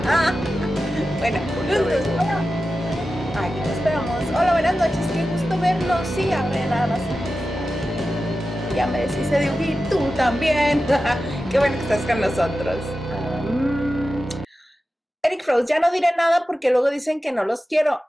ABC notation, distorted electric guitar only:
X:1
M:4/4
L:1/16
Q:"Swing" 1/4=83
K:Bm
V:1 name="Distorted electric guitar" clef=bass
[B,,,F,,B,,]2 [G,,D,G,]4 [B,,,F,,] [B,,,F,,B,,]4 [A,,E,A,]4- [A,,E,A,] | [B,,,F,,B,,]2 [G,,D,G,]4 [B,,,F,,] [B,,,F,,B,,]4 [A,,E,A,]4- [A,,E,A,] | [B,,,F,,B,,]2 [G,,D,G,]4 [B,,,F,,] [B,,,F,,B,,]4 [A,,E,A,]4- [A,,E,A,] | [B,,,F,,B,,]2 [G,,D,G,]4 [B,,,F,,] [B,,,F,,B,,]4 [D,,A,,D,]2 [E,,B,,] [F,,C,] [B,,,F,,] |
[B,,,F,,B,,]16 |]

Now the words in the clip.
bueno, ahorita vengo. Aquí te esperamos. Hola, buenas noches, qué gusto verlo. Sí, ahora ya nada más me besan. Ya me decís de tú también. qué bueno que estás con nosotros. Eric Frost, ya no diré nada porque luego dicen que no los quiero.